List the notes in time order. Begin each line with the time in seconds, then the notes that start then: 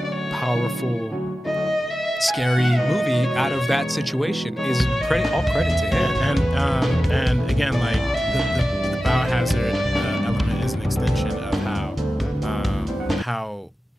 0.00 D3 F#3 A3 C#4 F#4
0.04 D5
0.12 C#5
0.55 D3 F#3 A3 C#4 E4
1.11 D3 F#3 A3 C#4 F#4
1.45 D3 F#3 A3 C#4 E4 D#5
1.55 D3 F#3 A3 C#4 F#4
1.91 E5
2.28 G#5
2.34 F#5
2.57 E3 G#3 B3 D#4 F#4
2.78 E3 G#3 B3 D#4 F#4 D#5
3.12 E3 G#3 B3 D#4 F#4
3.24 C#5
3.68 E3 G#3 B3 D#4 G#4
4.24 E3 G#3 B3 D#4 F#4
4.57 E3 G#3 B3 D#4 G#4 C#5
4.69 E3 G#3 B3 D#4 F#4
4.80 A1, kick, closed hi-hat
5.01 D#5, muted fingered electric bass stroke, closed hi-hat
5.13 A1
5.24 snare, closed hi-hat
5.37 C#2
5.47 E5, kick, closed hi-hat
5.59 E2
5.70 E3 A3 B3 C#4 G#4, snare, closed hi-hat
5.91 A2 E3 A3 B3 C#4 F#4 C#5, kick, closed hi-hat
6.15 G#1, snare, closed hi-hat
6.25 E3 A3 B3 C#4 G#4
6.37 E2 B4, kick, closed hi-hat
6.60 closed hi-hat
6.71 A1
6.82 E3 A3 B3 C#4 G#4, snare, closed hi-hat
6.91 E2 C#5
6.99 B4
7.04 kick, closed hi-hat
7.10 A4
7.16 A1 B4
7.27 kick, closed hi-hat
7.38 E3 A3 B3 C#4 E4, muted fingered electric bass stroke
7.49 A2, kick, closed hi-hat
7.71 A1 E3 A3 B3 C#4 G#4 D5, closed hi-hat
7.82 E3 A3 B3 C#4 B4
7.94 C2, kick, closed hi-hat
8.14 E5, muted fingered electric bass stroke, snare, closed hi-hat
8.28 C2
8.39 snare, closed hi-hat
8.51 E2
8.59 D5, kick, closed hi-hat
8.72 G2
8.83 E3 B3 C4 D4 G4, closed hi-hat
9.03 C3 E3 B3 C4 D4 A4 E5, kick, closed hi-hat
9.27 B1 C5, closed hi-hat
9.39 E3 B3 C4 D4 G4
9.48 G2 D5, kick, closed hi-hat
9.73 snare
9.84 C2
9.95 E3 B3 C4 D4 G4, snare
10.07 G2
10.17 high tom
10.29 C2
10.40 kick, mid tom
10.51 E3 B3 C4 D4 G4, muted fingered electric bass stroke, mid tom
10.62 C3, mid tom
10.74 floor tom
10.84 C2 E3 B3 C4 D4 G4, floor tom
10.96 E3 B3 C4 D4 A4, floor tom
11.07 D2 G3 B3 C4 E4 A4, kick, closed hi-hat
11.30 D5, closed hi-hat
11.51 G2 G3 B3 C4 E4 F#4, snare, closed hi-hat
11.75 D2, closed hi-hat
11.97 D2 G3 B3 C4 E4 A4 C5, closed hi-hat
12.20 D3 B4, kick, closed hi-hat
12.31 D2
12.42 G3 B3 C4 E4 F#4, closed hi-hat
12.65 D2, kick, closed hi-hat
12.87 G3 B3 C4 E4 C5, closed hi-hat
13.00 F#5
13.09 G2, snare, closed hi-hat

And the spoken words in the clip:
powerful scary movie out of that situation is credit all credit to him. and and um and again like the the the biohazard uh, element is an extension of how um how